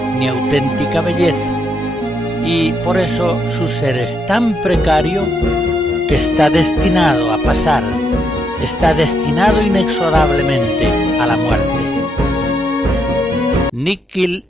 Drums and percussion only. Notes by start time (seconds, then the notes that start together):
4.74 taiko
5.42 taiko
6.10 taiko
6.77 taiko
7.44 taiko
8.12 taiko
8.80 taiko
9.48 taiko
10.15 taiko
10.83 taiko
11.51 taiko
12.18 taiko
12.85 taiko
13.53 taiko